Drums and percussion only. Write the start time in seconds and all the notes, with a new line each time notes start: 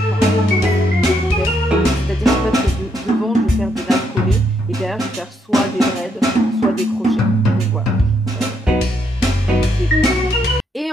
0.21 kick, snare, hi-hat pedal, ride
0.48 ride
0.62 kick, ride
1.03 kick, snare, hi-hat pedal, ride
1.30 kick, ride
1.44 kick, ride
1.85 kick, snare, hi-hat pedal, ride
2.26 snare
2.53 snare
2.67 kick, hi-hat pedal
2.94 snare
3.08 high tom
3.35 high tom
3.48 kick, hi-hat pedal
3.75 snare
3.90 snare
4.17 floor tom
4.31 kick, hi-hat pedal
4.59 floor tom
4.73 snare
4.99 snare
5.13 hi-hat pedal
5.53 snare
5.80 snare
5.95 hi-hat pedal
6.22 snare
6.35 high tom
6.62 high tom
6.77 hi-hat pedal
7.04 high tom
7.19 floor tom
7.45 floor tom
7.60 hi-hat pedal
7.86 floor tom
8.00 kick
8.26 snare
8.40 snare, hi-hat pedal
8.67 kick
8.81 kick, ride
9.22 kick, snare, hi-hat pedal, ride
9.62 kick, ride
10.03 kick, snare, hi-hat pedal, ride
10.30 ride
10.44 kick, ride